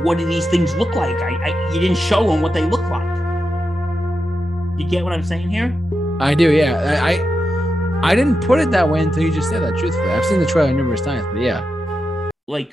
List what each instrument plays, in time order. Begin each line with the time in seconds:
Already playing: synth drone F2 F3, shakuhachi C5
0.89 shakuhachi A#4
1.40 shakuhachi C5
1.89 shakuhachi F4
5.89 synth drone F2 F3, shakuhachi G#4, singing bowl G#4
6.90 shakuhachi A4
7.04 shakuhachi A#4
7.91 shakuhachi G#4
9.37 shakuhachi A#4
9.87 shakuhachi C5
10.88 shakuhachi G#4
11.86 shakuhachi G#4